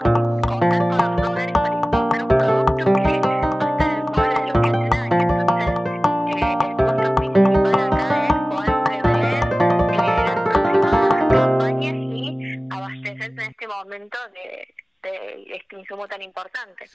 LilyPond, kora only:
<<
  \new Staff \with { instrumentName = "Kora" } { \time 12/8 \key bes \major \tempo 4. = 107 << { r1. | r1. | r1. | r1. |
a''16 g''16 f''16 ees''16 d''16 c''16 d''16 ees''16 d''16 c''16 bes'16 a'16 bes'16 c''16 bes'16 a'16 g'16 f'16 g'16 f'16 a'16 g'16 f'16 ees'16~ | ees'16 r1 r4. r16 | } \\ { a'8 r4. d''4 d''8 c''4. g''4~ | g''8 a'4. ees'4 ees'8 d'4. a'4~ | a'8 g''4. d''4 d''8 c''4. g''4~ | g''8 a'4. ees'4 ees'8 d'4. a'4~ |
a'8 r1 r4. | <c c' c''>1. | } >> }
  \new Staff \with { instrumentName = "Kora" } { \time 12/8 \key bes \major bes,4 r8 f4 bes4 r8 d'4 bes4 | c4 r8 g4 c'4 r8 ees'4 c'4 | bes,4 r8 f4 bes4 r8 d'4 bes4 | c4 r8 g4 c'4 r8 ees'4 c'4 |
bes,4 r8 f4 bes4 r8 d'4 bes4 | r1. | }
>>